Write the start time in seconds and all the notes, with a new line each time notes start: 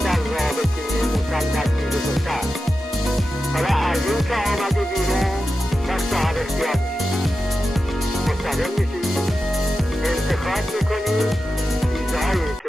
Already playing: B3 D#4 F4 B4 F5 A#5 D#6
0.00 C#2 D#4 C#5, shaker
0.12 F4 B4, kick, snare, shaker
0.21 A#4
0.26 A#3, cross-stick
0.30 B4
0.38 C#2 B3 G#4, open hi-hat, shaker
0.51 C#4, cross-stick, shaker
0.64 A#3 G#4, kick, shaker
0.77 F4
0.89 G#1 A#3, open hi-hat, shaker
1.01 B3 D#4 F4 A#4, shaker
1.15 C#4 D#5, kick, snare, shaker
1.28 C#2 D#4
1.40 F4, open hi-hat, shaker
1.53 A#3, shaker
1.65 C#2 A#3 B3 D#4 F4 A#4 C#5, kick, shaker
1.78 B3, cross-stick
1.91 C#4, open hi-hat, shaker
2.04 C#2 D#4, shaker
2.17 F4, kick, snare, shaker
2.29 A#3, cross-stick
2.42 C#2 B3, open hi-hat, shaker
2.55 C#4, cross-stick, shaker
2.61 F5
2.67 A#3 D#5, kick, shaker
2.80 F4
2.93 G#1 A#3, open hi-hat, shaker
3.04 B3 D#4 F4 B4, shaker
3.18 C#4 B4, kick, snare, shaker
3.31 C#2 D#4
3.43 F4, open hi-hat, shaker
3.57 A#3, shaker
3.68 C#2 A#3 B3 D#4 F4 A#4 C#5, kick, shaker
3.81 B3, cross-stick
3.95 C#4, open hi-hat, shaker
4.07 C#2 D#4, shaker
4.20 F4, kick, snare, shaker
4.33 A#3, cross-stick
4.45 C#2 B3 D#5, open hi-hat, shaker
4.58 C#4, cross-stick, shaker
4.71 A#3 F5, kick, shaker
4.84 F4
4.95 G#1 C#4, open hi-hat, shaker
5.08 B3 D#4 F4 B4, shaker
5.22 A#3, kick, snare, shaker
5.34 B1 C#4
5.47 C#4, open hi-hat, shaker
5.60 G#4, shaker
5.71 F#1 A#3 C#4 F4 G#4, kick, shaker
5.84 C#4, cross-stick
5.98 F4, open hi-hat, shaker
6.11 F#1 F#4, shaker
6.23 G#4 C#5, kick, snare, shaker
6.36 A#3, cross-stick
6.48 F#1 C#4 D#5, open hi-hat, shaker
6.61 F4, cross-stick, shaker
6.74 A#3 F5, kick, shaker
6.87 G#4
7.00 F#2 A#3, open hi-hat, shaker
7.11 A#3 C#4 F4 G#4 F#5, shaker
7.25 F4 D#5, kick, snare, shaker
7.38 F#1 F#4
7.50 G#4, open hi-hat, shaker
7.63 A#3 C#5, shaker
7.75 F#1 A#3 C#4 F4 G#4 A#4, kick, shaker
7.89 C#4, cross-stick
8.01 F4, open hi-hat, shaker
8.14 F#1 F#4, shaker
8.27 G#4, kick, snare, shaker
8.39 A#3, cross-stick
8.52 F#1 C#4, open hi-hat, shaker
8.64 F4, cross-stick, shaker
8.78 A#3, kick, shaker
8.90 G#4
9.03 F#2 A#3, open hi-hat, shaker
9.15 A#3 C#4 F4 G#4, shaker
9.28 F4 D#5, kick, snare, shaker
9.41 F#1 F#4
9.54 G#4, open hi-hat, shaker
9.67 A#3, shaker
9.78 G#1 B3 D#4 F#4 A#4 C#5 F#5, kick, shaker
9.92 D#4, cross-stick
10.04 F#4, open hi-hat, shaker
10.17 G#1 G#4, shaker
10.30 B4, kick, snare, shaker
10.42 B3, cross-stick
10.55 G#1 D#4, open hi-hat, shaker
10.68 F#4, cross-stick, shaker
10.81 B3 D#5, kick, shaker
10.94 B4
11.06 G#2 B3, open hi-hat, shaker
11.18 B3 D#4 F#4 A#4, shaker
11.31 F#4, kick, snare, shaker
11.44 G#1 G#4
11.57 B4, open hi-hat, shaker
11.70 B3, shaker
11.82 G#1 B3 D#4 F#4 B4, kick, shaker
11.95 D#4, cross-stick
12.08 F#4, open hi-hat, shaker
12.21 G#1 G#4, shaker
12.33 B4, kick, snare, shaker
12.46 B3, cross-stick